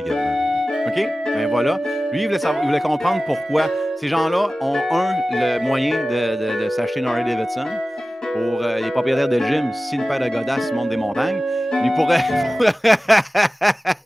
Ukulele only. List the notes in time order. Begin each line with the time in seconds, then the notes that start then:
0.10 D4 E4 A4 D5
0.68 D4 E4 A4 D5
1.02 D4 E4 D5
1.25 D4 E4 A4 D5
1.84 D4 E4 A4 D5
2.42 E4 F#4 A#4 C#5
3.00 E4 F#4 A#4 C#5
3.33 E4 F#4 C#5
3.58 E4 F#4 A#4 C#5
4.15 E4 F#4 A#4 C#5
4.50 E4 F#4 C#5
4.73 F#4 A4 B4 D5
5.31 F#4 A4 B4 D5
5.65 F#4 A4 D5
5.90 F#4 A4 B4 D5
6.48 F#4 A4 B4 D5
6.82 F#4 A4 D5
7.06 E4 F#4 B4 E5
7.65 E4 F#4 B4 E5
7.98 E4 F#4 E5
8.22 E4 F#4 B4 E5
8.80 E4 F#4 B4 E5
9.14 E4 F#4 E5
9.40 C#4 E4 A4 C#5
9.97 C#4 E4 A4 C#5
10.32 C#4 E4 C#5
10.56 C#4 E4 A4 C#5
11.15 C#4 E4 A4 C#5
11.71 C4 F#4 A4 D5
12.28 C4 F#4 A4 D5